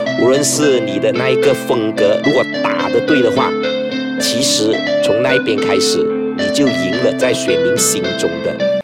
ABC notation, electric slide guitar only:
X:1
M:4/4
L:1/16
Q:1/4=109
K:Clyd
V:1 name="Electric slide guitar"
e2 d2 c4 A2 c4 d2 | e2 d2 c2 B2 A2 c2 c2 d2- | d2 e d3 B2 A6 d2 | e2 d2 c2 B2 A2 c4 d2 |]